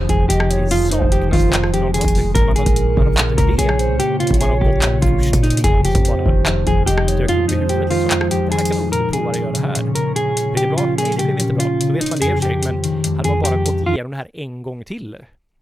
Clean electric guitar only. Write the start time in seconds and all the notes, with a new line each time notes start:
0.10 G#4
0.29 G4
0.71 F4
0.91 D#4
1.12 G4
1.33 F4
1.74 G4
1.94 G#4
2.35 A#4
2.56 G#4
3.38 A#4
3.58 G#4
4.00 G4
4.20 F4
4.41 G#4
4.61 G4
5.02 F4
5.43 D#4
5.64 G#4
5.85 G4
6.67 G#4
6.86 G4
7.29 F4
7.48 D#4
7.70 G4
7.90 F4
8.31 G4
8.52 G#4
8.92 A#4
9.13 G#4
9.95 A#4
10.16 G#4
10.57 G4
10.77 F4
10.98 G#4
11.19 G4
11.59 F4
12.01 D#4
12.22 G#4
12.42 G4
13.25 G#4
13.44 G4
13.86 F4